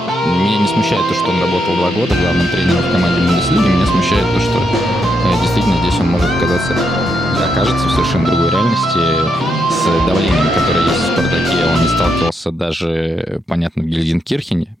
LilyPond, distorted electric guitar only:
\new Staff \with { instrumentName = "Distorted electric guitar" } { \clef bass \time 7/8 \key f \major \tempo 4 = 103 c8 g8 e8 c'8 g8 e8 g8 | f8 a8 f8 c'8 a8 f8 a8 | bes,8 g8 d8 d'8 g8 d8 g8 | f8 a8 f8 c'8 a8 f8 a8 |
c8 g8 e8 c'8 g8 e8 g8 | <f, c f>8 <f, c f>8 <f, c f>16 <c f>8 <c f>8. <f, c f>16 <c f>16 <f, c f>16 <c f>16 | }